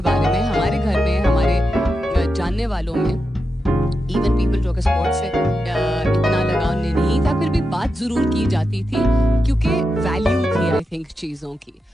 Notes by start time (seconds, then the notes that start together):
0.05 F#1 D#3 G#3 C#4 F4 C#5 D#5 G#5
0.24 A#4 D#5 F#5
0.53 D#3 G#3 C#4 G#4 A#4 F5
0.65 C#2
0.94 G#4 A#4 D#5
1.24 A#1 D#3 G#3 C#4 F4 G#4 C#5
1.43 G#4 C#5 F5
1.73 C#2 G3 A#3 C#4 E4 G4 C#5 E5
1.85 D#2
2.03 C#5
2.15 D#2 C#4 G4 A#4
2.45 G#1
2.94 D#3 G#3 C#4 F#4, muted upright bass stroke
3.05 B1
3.35 E1
3.65 F1 D#3 G#3 C#4 F4
4.14 G#3 A#3 D4 F4
4.25 A#1
4.85 D#2 C#5 F5 G#5
5.04 A#4 C#5 F#5
5.33 D#3 G#3 C#4 F#4 A#4 C#5 F5, muted upright bass stroke
5.45 A#1
5.75 F#4 A#4 D#5
6.04 G#1 D#3 G#3 C#4 F#4 A#4 C#5
6.24 F#4 B4 D#5
6.52 G#4 B4 F5
6.64 C#2
6.95 D#3 G#3 C#4 F4
7.24 F#2 D#3 G#3 C#4 F4
7.55 A#2
7.84 D#2
8.15 C#3 F#3 B3 D#4
8.45 G#1
8.93 C#3 F#3 B3 E4
9.04 A1
9.64 D2 E3 A3 D4 F#4
9.96 A4
10.25 F#2 F#4 D5
10.44 C#5
10.51 E3 A#4
10.55 A3 D4 E4 B4
10.73 E4 A4